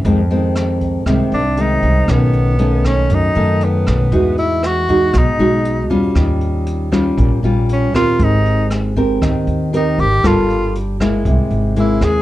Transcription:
0.05 upright bass F2, nylon-string guitar F2 D#3 G#3 C4, kick, closed hi-hat
0.30 nylon-string guitar D#3 G#3 C4, closed hi-hat
0.55 cross-stick, closed hi-hat
0.81 kick, closed hi-hat
1.06 upright bass C2, nylon-string guitar C3 D#3 G#3 C4, kick, cross-stick, closed hi-hat
1.32 upright bass C2, tenor saxophone D4, closed hi-hat
1.57 nylon-string guitar D#3 G#3 C4, closed hi-hat
1.61 tenor saxophone D#4
1.83 upright bass C2, kick, closed hi-hat
2.08 upright bass B1, nylon-string guitar B2 D#3 A3 C#4, tenor saxophone B3, kick, cross-stick, closed hi-hat
2.33 closed hi-hat
2.58 nylon-string guitar D#3 A3 C#4, closed hi-hat
2.84 tenor saxophone C#4, kick, cross-stick, closed hi-hat
3.10 upright bass F#2, nylon-string guitar F#2, kick, closed hi-hat
3.14 tenor saxophone D#4
3.35 upright bass F#2, nylon-string guitar D#3 A3 C#4, closed hi-hat
3.61 tenor saxophone B3, closed hi-hat
3.86 upright bass B1, kick, cross-stick, closed hi-hat
4.12 upright bass E2, nylon-string guitar E3 G#3 D#4 F#4, kick, closed hi-hat
4.38 tenor saxophone E4, closed hi-hat
4.63 tenor saxophone F#4, cross-stick, closed hi-hat
4.88 nylon-string guitar G#3 D#4 F#4, kick, closed hi-hat
5.13 upright bass B1, nylon-string guitar B2, kick, cross-stick, closed hi-hat
5.18 tenor saxophone D#4
5.39 upright bass B1, nylon-string guitar G#3 D#4 F#4, closed hi-hat
5.65 closed hi-hat
5.90 upright bass E2, nylon-string guitar G3 C#4 F4, kick, closed hi-hat
6.15 upright bass D#2, nylon-string guitar D#3, kick, cross-stick, closed hi-hat
6.41 closed hi-hat
6.66 closed hi-hat
6.92 nylon-string guitar G3 C#4 F4, kick, cross-stick, closed hi-hat
7.18 upright bass A#1, nylon-string guitar A#2, kick, closed hi-hat
7.43 upright bass A#1, nylon-string guitar G3 C#4 F4, closed hi-hat
7.69 tenor saxophone C#4, closed hi-hat
7.94 upright bass D#2, nylon-string guitar C4 G4 A#4, tenor saxophone F4, kick, cross-stick, closed hi-hat
8.19 upright bass G#1, nylon-string guitar G#3, kick, closed hi-hat
8.23 tenor saxophone D#4
8.45 closed hi-hat
8.70 cross-stick, closed hi-hat
8.96 nylon-string guitar C4 G4 A#4, kick, closed hi-hat
9.22 upright bass D#2, nylon-string guitar D#3, kick, cross-stick, closed hi-hat
9.47 upright bass D#2, closed hi-hat
9.73 nylon-string guitar C4 G4 A#4, tenor saxophone D#4, closed hi-hat
9.98 upright bass G#1, tenor saxophone G4, kick, closed hi-hat
10.23 upright bass G1, nylon-string guitar G3 A#3 F4 A4, tenor saxophone F4, kick, cross-stick, closed hi-hat
10.50 closed hi-hat
10.75 closed hi-hat
11.00 nylon-string guitar G#3 A#3 E4, kick, cross-stick, closed hi-hat
11.25 upright bass C2, nylon-string guitar C3, kick, closed hi-hat
11.51 upright bass G#1, closed hi-hat
11.76 nylon-string guitar G#3 A#3 E4, tenor saxophone E4, closed hi-hat
12.01 upright bass D#2, tenor saxophone G#4, kick, cross-stick, closed hi-hat

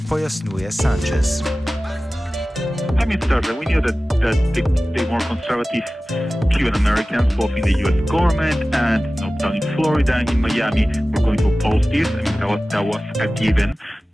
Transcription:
Already playing: synth keys A2 E3 A3
0.13 synth keys A2
0.35 synth keys E3
0.57 synth keys E3
0.79 808-style bass D2, analog polysynth C3 D3 F3, synth pluck A4, kick, closed hi-hat, crash
1.01 synth pluck C5, closed hi-hat
1.12 808-style bass D2, kick
1.23 synth pluck D5, closed hi-hat
1.46 synth pluck C5, snare, clap, closed hi-hat
1.68 synth pluck E5, snare, clap, closed hi-hat
1.90 synth pluck D5
2.12 808-style bass F2, synth pluck F5, closed hi-hat
2.28 808-style bass D2
2.34 synth pluck D5, closed hi-hat
2.56 analog polysynth C3 D3 F3, synth pluck C5, closed hi-hat
2.78 synth pluck D5, closed hi-hat
2.89 808-style bass D2, kick
3.01 closed hi-hat
3.22 808-style bass D2, kick, cross-stick, snare, clap, closed hi-hat
3.44 synth pluck D5, snare, clap, closed hi-hat
3.66 808-style bass D2, synth pluck E5, kick
3.88 closed hi-hat
4.10 808-style bass A2, synth pluck D5, kick, closed hi-hat
4.32 808-style bass A1, analog polysynth A2 C3 E3, synth pluck A4, kick, closed hi-hat
4.55 synth pluck C5, closed hi-hat
4.65 808-style bass E2, kick
4.76 synth pluck D5, closed hi-hat
4.98 synth pluck C5, snare, clap, closed hi-hat
5.20 synth pluck E5, snare, clap, closed hi-hat
5.43 synth pluck D5
5.64 synth pluck E5, closed hi-hat
5.87 synth pluck D5, closed hi-hat
6.09 analog polysynth A2 C3 E3, synth pluck C5, closed hi-hat
6.30 synth pluck E5, closed hi-hat
6.42 808-style bass A1, kick
6.54 closed hi-hat
6.75 808-style bass A1, kick, cross-stick, snare, clap, closed hi-hat, open hi-hat
6.86 closed hi-hat
6.97 synth pluck E5, snare, clap, closed hi-hat
7.19 808-style bass C2, synth pluck D5, kick
7.30 snare
7.41 synth pluck C5, closed hi-hat
7.63 808-style bass E2, kick, open hi-hat
7.74 cross-stick
7.85 808-style bass D2, analog polysynth C3 D3 F3, synth keys D3, synth pluck A4, kick, closed hi-hat
8.07 synth keys D3, synth pluck C5, closed hi-hat
8.18 808-style bass D2, kick
8.29 synth keys D3, synth pluck D5, closed hi-hat
8.51 synth keys C4, synth pluck C5, snare, clap, closed hi-hat
8.73 synth keys D3, synth pluck E5, snare, clap, closed hi-hat
8.96 synth keys D3, synth pluck D5
9.17 808-style bass F2, synth keys A3, synth pluck F5, closed hi-hat
9.34 808-style bass D2
9.40 synth keys A3, synth pluck D5, closed hi-hat
9.62 analog polysynth C3 D3 F3, synth keys D3, synth pluck C5, closed hi-hat
9.84 synth keys D3, synth pluck D5, closed hi-hat
9.95 808-style bass D2, kick
10.06 synth keys D3, closed hi-hat
10.28 808-style bass D2, synth keys C4, kick, cross-stick, snare, clap, closed hi-hat
10.50 synth keys D3, synth pluck D5, snare, clap, closed hi-hat
10.72 808-style bass D2, synth keys D3, synth pluck E5, kick
10.94 synth keys A3, closed hi-hat
11.16 808-style bass A2, synth keys A3, synth pluck D5, kick, closed hi-hat
11.38 808-style bass A1, analog polysynth A2 C3 E3, synth keys A2, synth pluck A4, kick, closed hi-hat
11.60 synth keys A2, synth pluck C5, closed hi-hat
11.71 808-style bass E2, kick
11.82 synth keys A2, synth pluck D5, closed hi-hat
12.04 synth keys A3, synth pluck C5, snare, clap, closed hi-hat
12.26 synth keys A2, synth pluck E5, snare, clap, closed hi-hat
12.48 synth keys A2, synth pluck D5
12.70 synth keys E3, synth pluck E5, closed hi-hat
12.93 synth keys E3, synth pluck D5, closed hi-hat
13.15 analog polysynth A2 C3 E3, synth keys A2, synth pluck C5, closed hi-hat
13.36 synth keys A2, synth pluck E5, closed hi-hat
13.48 808-style bass A1, kick
13.59 synth keys A2, closed hi-hat

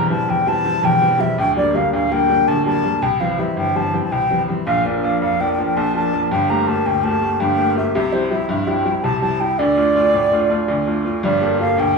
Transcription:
Already playing: upright piano E1
0.10 upright piano E3 G3 C4, flute A5
0.29 upright piano E2, flute G5
0.46 upright piano E3 G3 C4, flute A5
0.65 upright piano E3 G3 C4
0.83 upright piano E1 E2, flute G5
1.01 upright piano E3 G3 C4
1.19 upright piano E3 G3 C4, flute E5
1.38 upright piano D1 D2, flute G5
1.57 upright piano D3 G3 A#3, flute D5
1.74 upright piano D3 G3 A#3, flute F5
1.93 upright piano D2, flute F5
2.11 upright piano D3 G3 A#3, flute G5
2.29 upright piano D3 G3 A#3
2.48 upright piano D1 D2, flute A5
2.65 upright piano D3 G3 A#3, flute A5
2.84 upright piano D3 G3 A#3
3.02 upright piano C2, flute G5
3.20 upright piano E3 G3 C4, flute F5
3.38 upright piano E3 G3 C4, flute E5
3.57 upright piano G1, flute G5
3.75 upright piano E3 G3 C4, flute A5
3.93 upright piano E3 G3 C4
4.05 flute A5
4.12 upright piano C2, flute G5
4.30 upright piano E3 G3 C4
4.48 upright piano E3 G3 C4
4.67 upright piano A#1 A#2, flute F5
4.84 upright piano F3 A#3 D4
5.03 upright piano F3 A#3 D4, flute F5
5.22 upright piano F2, flute F5
5.40 upright piano F3 A#3 D4, flute G5
5.52 flute G5
5.58 upright piano F3 A#3 D4
5.65 flute G5
5.77 upright piano A#1 A#2, flute A5
5.94 upright piano F3 A#3 D4, flute A5
6.13 upright piano F3 A#3 D4
6.31 upright piano G1 G2, flute G5
6.50 upright piano A3 A#3 G4, flute A#5
6.67 upright piano A3 A#3 G4, flute A5
6.86 upright piano D2, flute G5
7.04 upright piano A3 A#3 G4, flute A5
7.22 upright piano A3 A#3 G4
7.40 upright piano G1 G2, flute G5
7.58 upright piano A3 A#3 G4
7.76 upright piano A3 A#3 G4, flute E5
7.95 upright piano C2 C3, flute E5
8.13 upright piano G3 C4 E4, flute C5
8.31 upright piano G3 C4 E4, flute E5
8.49 upright piano G2, flute E5
8.67 upright piano G3 C4 E4, flute G5
8.85 upright piano G3 C4 E4
9.04 upright piano C2 C3, flute A5
9.22 upright piano G3 C4 E4, flute A5
9.40 upright piano G3 C4 E4, flute G5
9.59 upright piano D2 D3, flute D5
9.77 upright piano A3 D4 F4
9.95 upright piano A3 D4 F4
10.14 upright piano A2
10.32 upright piano A3 D4 F4
10.50 upright piano A3 D4 F4
10.68 upright piano D2 D3
10.87 upright piano A3 D4 F4
11.05 upright piano A3 D4 F4
11.23 upright piano G1 G2, flute D5
11.41 upright piano A#3 G4 A4
11.59 upright piano A#3 G4 A4, flute F5
11.78 upright piano D2, flute G5

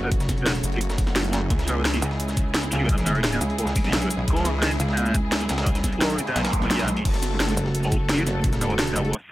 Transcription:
Already playing: wobble bass F#1, string section C#3 F#3 A3 F#4
0.12 kick, closed hi-hat
0.20 wobble bass F1, snare, closed hi-hat, shaker
0.29 kick, snare, closed hi-hat, shaker
0.38 closed hi-hat
0.46 wobble bass E1, snare, closed hi-hat
0.55 closed hi-hat, shaker
0.64 detuned saw bass F#1, closed hi-hat, shaker
0.72 closed hi-hat
0.81 closed hi-hat
0.90 snare, shaker
0.98 kick, closed hi-hat, open hi-hat, shaker
1.07 snare
1.16 detuned saw bass F#1, snare, closed hi-hat
1.24 closed hi-hat, shaker
1.33 snare, closed hi-hat, shaker
1.50 detuned saw bass C#2, string section G#3 E4 G#4, kick, closed hi-hat
1.59 snare, closed hi-hat
1.68 snare, closed hi-hat, shaker
1.85 snare, closed hi-hat
1.94 closed hi-hat, shaker
2.02 wobble bass C#2, closed hi-hat, shaker
2.11 snare
2.20 closed hi-hat
2.28 snare, shaker
2.37 kick, closed hi-hat, shaker
2.54 snare, closed hi-hat
2.63 snare, closed hi-hat, shaker
2.72 snare, closed hi-hat, shaker
2.89 kick, closed hi-hat
2.98 snare, closed hi-hat, shaker
3.06 snare, closed hi-hat, shaker
3.15 closed hi-hat
3.24 snare, closed hi-hat
3.32 closed hi-hat, shaker
3.41 wobble bass C#2, closed hi-hat, shaker
3.50 closed hi-hat
3.58 closed hi-hat
3.67 snare, shaker
3.76 kick, closed hi-hat, open hi-hat, shaker
3.84 snare
3.93 wobble bass B1, snare, closed hi-hat
4.02 closed hi-hat, shaker
4.10 closed hi-hat, shaker
4.28 detuned saw bass C#2, kick, closed hi-hat
4.36 snare, closed hi-hat
4.45 snare, closed hi-hat, shaker
4.62 snare, closed hi-hat
4.71 closed hi-hat, shaker
4.80 wobble bass C#2, closed hi-hat, shaker
4.89 snare
4.97 closed hi-hat
5.06 shaker
5.15 kick, closed hi-hat, shaker
5.32 snare, closed hi-hat
5.41 snare, closed hi-hat, shaker
5.49 snare, closed hi-hat, shaker
5.58 snare, closed hi-hat
5.67 kick, closed hi-hat, noise sweep
5.75 wobble bass C2, snare, closed hi-hat, shaker
5.84 kick, snare, closed hi-hat, shaker
5.93 closed hi-hat
6.01 wobble bass B1, snare, closed hi-hat
6.10 closed hi-hat, shaker
6.19 closed hi-hat, shaker
6.27 closed hi-hat
6.36 wobble bass B1, snare, closed hi-hat
6.45 snare, closed hi-hat, shaker
6.53 kick, closed hi-hat, shaker
6.62 snare
6.71 snare, closed hi-hat
6.79 snare, closed hi-hat, shaker
6.88 closed hi-hat, shaker
6.97 closed hi-hat
7.05 detuned saw bass F#1, string section C#3 A3 F#4 A4, kick, closed hi-hat, crash
7.14 snare, closed hi-hat
7.23 snare, closed hi-hat, shaker
7.40 snare, closed hi-hat
7.49 closed hi-hat, shaker
7.57 wobble bass F#1, closed hi-hat, shaker
7.66 snare
7.75 closed hi-hat
7.83 snare, shaker
7.92 kick, closed hi-hat, shaker
8.09 snare, closed hi-hat
8.18 snare, closed hi-hat, shaker
8.27 snare, closed hi-hat, shaker
8.44 kick, closed hi-hat
8.53 snare, closed hi-hat, shaker
8.61 snare, closed hi-hat, shaker
8.70 closed hi-hat
8.79 snare, closed hi-hat
8.87 closed hi-hat, shaker
8.96 wobble bass F#1, closed hi-hat, shaker
9.05 closed hi-hat

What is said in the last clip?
that, that the, the more conservative Cuban Americans, both in the U.S. government and you know, down in Florida, in Miami, were going to oppose this. I mean, that was that was